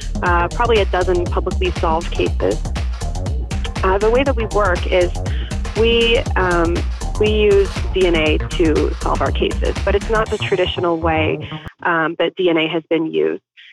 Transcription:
0.00 analog synth bass D#1, closed hi-hat, open hi-hat
0.15 acid bass F#2, closed hi-hat, low conga
0.26 acid bass D#2, kick, closed hi-hat
0.40 acid bass A#2, cross-stick
0.51 analog synth bass D#1, acid bass D#3, closed hi-hat, open hi-hat
0.65 acid bass D#2, kick, closed hi-hat
0.76 acid bass A#2, kick, snare, clap, closed hi-hat
0.91 snare
1.01 analog synth bass D#1, acid bass D#2, closed hi-hat, open hi-hat
1.15 acid bass F#2, closed hi-hat
1.26 acid bass D#3, kick, closed hi-hat
1.40 acid bass D#2
1.51 analog synth bass C#2, acid bass D#3, kick, closed hi-hat, open hi-hat, low conga
1.65 acid bass D#2, cross-stick, snare, clap, closed hi-hat
1.76 analog synth bass D#1, acid bass A#2, kick, snare, clap, closed hi-hat
1.89 acid bass D#2, snare, low conga
2.01 analog synth bass D#1, snare, closed hi-hat, open hi-hat
2.15 acid bass F#2, snare, closed hi-hat
2.26 acid bass D#2, kick, closed hi-hat, cabasa
2.39 acid bass A#2, cross-stick, snare
2.51 analog synth bass D#1, acid bass D#3, closed hi-hat, open hi-hat, cabasa
2.65 acid bass D#2, kick, closed hi-hat, cabasa
2.76 acid bass A#2, kick, snare, clap, closed hi-hat, cabasa
2.91 snare
3.00 analog synth bass D#1, acid bass D#2, cross-stick, closed hi-hat, open hi-hat, cabasa
3.15 acid bass F#2, closed hi-hat, cabasa
3.26 acid bass D#3, kick, closed hi-hat, cabasa
3.40 acid bass D#2
3.51 analog synth bass D#1, acid bass D#3, kick, snare, closed hi-hat, open hi-hat, low conga, cabasa
3.65 acid bass D#2, cross-stick, closed hi-hat, cabasa
3.76 analog synth bass D#1, acid bass A#2, kick, snare, clap, closed hi-hat, cabasa
3.90 acid bass D#2
4.01 analog synth bass D#1, snare, closed hi-hat, open hi-hat, cabasa
4.15 acid bass F#2, closed hi-hat, low conga, cabasa
4.26 acid bass D#2, kick, closed hi-hat, cabasa
4.40 acid bass A#2, cross-stick
4.51 analog synth bass D#1, acid bass D#3, closed hi-hat, open hi-hat, cabasa
4.65 acid bass D#2, kick, closed hi-hat, cabasa
4.75 acid bass A#2, kick, snare, clap, closed hi-hat, cabasa
4.90 snare
5.01 analog synth bass D#1, acid bass D#2, cross-stick, closed hi-hat, open hi-hat, cabasa
5.15 acid bass F#2, closed hi-hat, cabasa
5.26 acid bass D#3, kick, closed hi-hat, cabasa
5.40 acid bass D#2
5.51 analog synth bass D#1, acid bass D#3, kick, snare, closed hi-hat, open hi-hat, low conga, cabasa
5.65 acid bass D#2, cross-stick, snare, clap, closed hi-hat, cabasa
5.76 analog synth bass D#1, acid bass A#2, kick, snare, clap, closed hi-hat, cabasa
5.90 acid bass D#2, snare, low conga
6.01 analog synth bass D#1, snare, closed hi-hat, open hi-hat, cabasa
6.15 acid bass F#2, snare, closed hi-hat, cabasa
6.25 acid bass D#2, kick, closed hi-hat, cabasa
6.40 acid bass A#2, cross-stick, snare
6.51 analog synth bass D#1, acid bass D#3, closed hi-hat, open hi-hat, cabasa
6.65 acid bass D#2, kick, closed hi-hat, cabasa
6.76 acid bass A#2, kick, snare, clap, closed hi-hat, cabasa
6.90 snare
7.01 analog synth bass D#1, acid bass D#2, cross-stick, closed hi-hat, open hi-hat, cabasa
7.15 acid bass F#2, closed hi-hat, cabasa
7.26 acid bass D#3, kick, closed hi-hat, cabasa
7.40 acid bass D#2
7.51 analog synth bass D#1, acid bass D#3, kick, snare, closed hi-hat, open hi-hat, low conga, cabasa
7.58 snare, closed hi-hat
7.65 acid bass D#2, cross-stick, snare, closed hi-hat, cabasa
7.70 snare, closed hi-hat
7.76 analog synth bass D#1, acid bass A#2, kick, snare, clap, closed hi-hat, cabasa
7.90 acid bass D#2
8.01 analog synth bass D#1, snare, closed hi-hat, open hi-hat, cabasa
8.15 acid bass F#2, closed hi-hat, low conga, cabasa
8.26 acid bass D#2, kick, closed hi-hat, cabasa
8.40 acid bass A#2, cross-stick
8.51 analog synth bass D#1, acid bass D#3, closed hi-hat, open hi-hat, cabasa
8.65 acid bass D#2, kick, closed hi-hat, cabasa
8.75 acid bass A#2, kick, snare, clap, closed hi-hat, cabasa
8.90 snare
9.01 analog synth bass D#1, acid bass D#2, cross-stick, closed hi-hat, open hi-hat, cabasa
9.15 acid bass F#2, snare, closed hi-hat, cabasa
9.26 acid bass D#3, kick, closed hi-hat, cabasa
9.40 acid bass D#2, low conga
9.51 analog synth bass A#1, acid bass C#2, kick, cross-stick, snare, closed hi-hat, open hi-hat, low conga, cabasa
9.65 acid bass D#2, cross-stick, snare, clap, closed hi-hat, cabasa
9.76 analog synth bass C#2, acid bass D#3, kick, snare, clap, closed hi-hat, cabasa
9.90 acid bass C#2, snare, low conga
10.01 analog synth bass D#1, acid bass C#2, snare, closed hi-hat, open hi-hat, cabasa
10.15 acid bass D#3, closed hi-hat, cabasa
10.26 acid bass D#2, crash
10.40 acid bass A#2
10.51 acid bass D#3
10.65 acid bass D#2
10.76 acid bass A#2
11.01 acid bass D#2
11.15 acid bass F#2
11.26 acid bass D#3
11.40 acid bass D#2
11.51 acid bass D#3

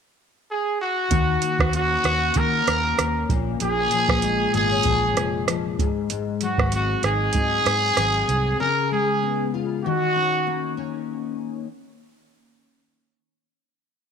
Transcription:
0.51 trumpet G#4
0.81 trumpet F#4
1.11 fingered electric bass D#2, steel-string acoustic guitar D#3, kick, closed hi-hat
1.42 steel-string acoustic guitar A#3, closed hi-hat
1.59 fingered electric bass D#2, kick, cross-stick
1.73 steel-string acoustic guitar C#4, trumpet F#4, closed hi-hat
2.04 fingered electric bass D#2, steel-string acoustic guitar F#4, cross-stick, closed hi-hat
2.34 fingered electric bass D#3, steel-string acoustic guitar A#3, trumpet A#4, kick, closed hi-hat
2.67 fingered electric bass D#2, steel-string acoustic guitar C#4, cross-stick, closed hi-hat
2.97 fingered electric bass D#2, steel-string acoustic guitar A#3, cross-stick, closed hi-hat
3.29 fingered electric bass A#1, steel-string acoustic guitar A#2, kick, closed hi-hat
3.60 fingered electric bass A#1, steel-string acoustic guitar A#2, trumpet G#4, closed hi-hat
3.91 steel-string acoustic guitar F3, closed hi-hat
4.09 fingered electric bass A#1, kick, cross-stick
4.22 steel-string acoustic guitar G#3, closed hi-hat
4.54 fingered electric bass G#1, steel-string acoustic guitar B3, trumpet G#4, closed hi-hat
4.71 steel-string acoustic guitar C#4
4.83 fingered electric bass A#1, steel-string acoustic guitar F3, kick, closed hi-hat
5.17 fingered electric bass F1, steel-string acoustic guitar G#3, cross-stick, closed hi-hat
5.48 steel-string acoustic guitar F3, cross-stick, closed hi-hat
5.79 fingered electric bass G#1, steel-string acoustic guitar G#2, kick, closed hi-hat
6.10 steel-string acoustic guitar G#2, closed hi-hat
6.41 steel-string acoustic guitar F#3, trumpet F#4, closed hi-hat
6.58 fingered electric bass G#1, kick, cross-stick
6.72 steel-string acoustic guitar C4, trumpet F#4, closed hi-hat
7.03 fingered electric bass G#1, steel-string acoustic guitar D#4, trumpet G#4, cross-stick, closed hi-hat
7.33 fingered electric bass G#2, steel-string acoustic guitar F#3, kick, closed hi-hat
7.66 fingered electric bass G#2, steel-string acoustic guitar C4, cross-stick, closed hi-hat
7.97 fingered electric bass G#1, steel-string acoustic guitar F#3, cross-stick, closed hi-hat
8.28 fingered electric bass C2, steel-string acoustic guitar C4, closed hi-hat
8.60 steel-string acoustic guitar C#3, trumpet A#4
8.91 steel-string acoustic guitar G#3, trumpet G#4
9.22 steel-string acoustic guitar B3
9.54 steel-string acoustic guitar F4
9.84 steel-string acoustic guitar D#3, trumpet F#4
10.16 steel-string acoustic guitar C#4
10.47 steel-string acoustic guitar A#3
10.77 steel-string acoustic guitar C#4

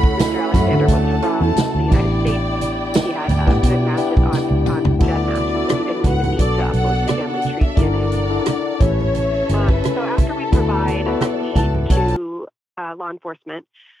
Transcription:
Already playing: fingered electric bass D2, horn section F#3 A3 C#4 F#4, tine electric piano A3 C#4 E4 F#4, string section C#4 A4 F#5, violin section B5
0.03 kick
0.19 horn section E3 A3 C#4 E4, snare, closed hi-hat, tambourine, high conga
0.53 fingered electric bass F#2, tine electric piano A3 C#4 E4 F#4, kick, closed hi-hat, tambourine, low conga
0.72 fingered electric bass D3, tine electric piano A3 C#4 E4 A4, low conga
0.88 fingered electric bass D2, horn section D3 F#3 A3 D4, violin section A5, kick, closed hi-hat, tambourine, muted conga
1.22 horn section E3 A3 C#4 E4, closed hi-hat
1.41 fingered electric bass E2, violin section A5
1.56 muted fingered electric bass stroke, snare, closed hi-hat, tambourine, high conga
1.75 fingered electric bass D2
1.90 fingered electric bass A1, tine electric piano B3 C#4 E4 G4, string section E4 D5 G5, violin section D5, kick, tambourine, crash, high conga
1.97 tine electric piano D4
2.27 closed hi-hat, tambourine, muted conga
2.61 closed hi-hat, tambourine, muted conga
2.94 snare, closed hi-hat, tambourine, high conga
3.28 fingered electric bass D2, closed hi-hat, tambourine, low conga
3.46 fingered electric bass A2, tine electric piano B3 D4 E4 G4, kick, snare, low conga
3.63 fingered electric bass B2, kick, closed hi-hat, tambourine, muted conga
3.97 tine electric piano B3 D4 E4 G4, closed hi-hat, tambourine, muted conga
4.17 fingered electric bass B1, kick
4.32 muted fingered electric bass stroke, snare, tambourine, high conga
4.51 fingered electric bass C#2
4.66 mid tom, tambourine, high conga
4.85 fingered electric bass C#2, floor tom, high conga
4.99 fingered electric bass D2, string section F#3 D4 B4, tine electric piano B3 E4 F#4 A4, kick, crash, muted conga
5.05 violin section D5
5.35 closed hi-hat, muted conga
5.54 tine electric piano B3 E4 F#4 A4
5.69 cross-stick, closed hi-hat, high conga
6.04 fingered electric bass C#2, tine electric piano B3 E4 F#4 B4, violin section F#5, kick, closed hi-hat, low conga
6.23 closed hi-hat, low conga
6.38 fingered electric bass B1, tine electric piano B3 D4 F#4 A4, string section B3 A4 D5, violin section D5, kick, closed hi-hat, muted conga
6.60 violin section F#5
6.73 fingered electric bass B1, violin section F#5, closed hi-hat, muted conga
7.07 violin section D5, cross-stick, closed hi-hat, high conga
7.29 violin section F#5
7.42 closed hi-hat, high conga
7.61 violin section E5, kick
7.76 fingered electric bass G1, tine electric piano D4 E4 A4 A#4, string section D4 A#4 F#5, violin section D5, kick, closed hi-hat, muted conga
8.12 closed hi-hat, muted conga
8.30 tine electric piano D4 E4 A4 D5
8.46 cross-stick, closed hi-hat, high conga
8.80 fingered electric bass A1, tine electric piano C#4 E4 G4 A4, string section C#4 A4 E5, violin section C#5, kick, closed hi-hat, low conga
8.89 tine electric piano B4
9.01 low conga
9.15 closed hi-hat, muted conga
9.49 fingered electric bass G1, tine electric piano C#4 E4 G4 A#4, closed hi-hat, muted conga
9.58 tine electric piano B4
9.69 violin section B4, kick
9.84 cross-stick, closed hi-hat, high conga
10.18 violin section A4, kick, closed hi-hat, high conga
10.52 fingered electric bass D2, string section B3 A4 D5, tine electric piano E4 F#4 A4 B4, kick, closed hi-hat, muted conga
10.87 closed hi-hat, muted conga
11.06 tine electric piano E4 F#4 A4 B4
11.21 cross-stick, closed hi-hat, high conga
11.56 fingered electric bass C#2, tine electric piano E4 F#4 A4 B4, violin section A5, kick, closed hi-hat, low conga
11.75 low conga
11.90 fingered electric bass B1, tine electric piano D4 F#4 A4 C#5, string section D4 B4 F#5, violin section A5, kick, closed hi-hat, muted conga
12.08 closed hi-hat

